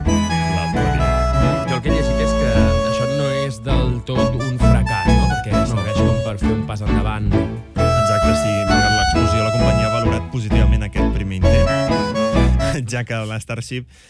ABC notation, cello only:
X:1
M:4/4
L:1/16
Q:1/4=132
K:Amix
V:1 name="Cello" clef=bass
^G,2 E,4 D,2 B,,3 C,3 E,2 | A,,12- A,,2 z2 | [K:A] z16 | z16 |
z16 | z16 | z4 A,,2 C,2 G,,2 A,,2 B,,2 C,2 |]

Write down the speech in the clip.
l'altre dia. Uh -huh. Jo el que he llegit és que això no és del tot un fracàs, no? Perquè No. serveix com per fer un pas endavant. Exacte, sí. Malgrat l'explosió, la companyia ha valorat positivament aquest primer intent, bueno, ja que la Starship